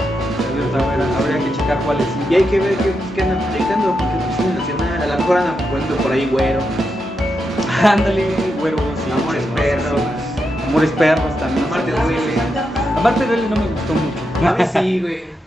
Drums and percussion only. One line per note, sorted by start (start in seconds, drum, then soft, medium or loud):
0.20 snare soft
0.30 snare soft
0.39 snare loud
0.39 hi-hat pedal loud
0.60 snare soft
0.80 kick loud
0.80 snare soft
1.00 snare soft
1.10 snare soft
1.19 snare loud
1.19 hi-hat pedal medium
1.39 snare soft
1.59 kick loud
1.59 snare soft
1.79 snare soft
2.00 snare loud
2.00 hi-hat pedal medium
2.20 snare soft
2.39 kick loud
2.39 snare soft
2.60 snare soft
2.70 snare soft
2.80 snare loud
2.80 hi-hat pedal medium
3.00 snare soft
3.19 kick loud
3.19 snare soft
3.39 snare soft
3.49 snare soft
3.60 snare loud
3.60 hi-hat pedal medium
3.79 snare soft
3.99 kick loud
3.99 snare soft
4.19 snare soft
4.29 snare soft
4.39 snare loud
4.39 hi-hat pedal medium
4.59 snare soft
4.79 kick loud
4.79 snare soft
4.99 snare soft
5.19 snare loud
5.19 hi-hat pedal medium
5.39 snare soft
5.59 kick loud
5.59 snare soft
5.79 snare soft
5.89 snare soft
5.99 snare loud
5.99 hi-hat pedal medium
6.19 snare soft
6.39 kick loud
6.39 snare soft
6.59 snare soft
6.69 snare soft
6.79 snare loud
6.79 hi-hat pedal medium
6.99 snare soft
7.18 kick loud
7.18 snare soft
7.39 snare soft
7.48 snare soft
7.58 snare loud
7.58 hi-hat pedal medium
7.78 snare soft
7.98 kick loud
7.98 snare soft
8.18 snare soft
8.28 snare soft
8.38 snare loud
8.38 hi-hat pedal medium
8.58 snare soft
8.78 kick loud
8.78 snare soft
8.98 snare soft
9.08 snare soft
9.18 snare loud
9.18 hi-hat pedal medium
9.38 snare soft
9.57 kick loud
9.57 snare soft
9.77 snare soft
9.97 snare loud
9.97 hi-hat pedal medium
10.17 snare soft
10.37 kick loud
10.37 snare soft
10.57 snare soft
10.67 snare soft
10.77 snare loud
10.77 hi-hat pedal medium
10.97 snare soft
11.17 kick loud
11.17 snare soft
11.37 snare soft
11.47 snare soft
11.57 snare loud
11.57 hi-hat pedal medium
11.77 snare soft
11.97 kick loud
11.97 snare soft
12.17 snare soft
12.26 snare soft
12.36 snare loud
12.36 hi-hat pedal medium
12.56 snare soft
12.76 kick loud
12.76 snare soft
12.96 snare soft
13.06 snare soft
13.16 snare loud
13.16 hi-hat pedal medium
13.36 snare soft
13.56 kick loud
13.56 snare soft
13.76 snare soft
13.86 snare soft
13.95 snare loud
13.95 hi-hat pedal medium
14.16 snare soft
14.35 kick loud
14.35 snare soft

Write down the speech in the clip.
Reabierto, a ver, Ah, habría que checar cuáles sí. Y hay que ver qué, pues, qué andan proyectando, porque pues cine nacional, a lo mejor andan poniendo por ahí güeros, Ándale, güeros, sí. amores perros. Amores perros también. Amarte duele. Amarte duele no me gustó mucho. A mí sí, güey.